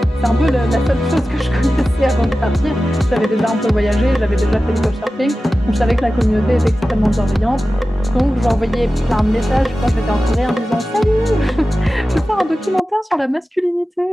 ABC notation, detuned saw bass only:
X:1
M:4/4
L:1/16
Q:"Swing 16ths" 1/4=131
K:Bmix
V:1 name="Detuned saw bass" clef=bass
C,,6- C,, E,,3 B,,,6 | C,,6- C,, E,,3 z6 | B,,,6- B,,, D,,3 z6 | B,,,6- B,,, D,,3 z B,,, F,,,4 |
F,,,6- F,,, ^A,,,3 E,,,6 | F,,,6- F,,, ^A,,,3 z6 | G,,,6- G,,, B,,,3 z6 |]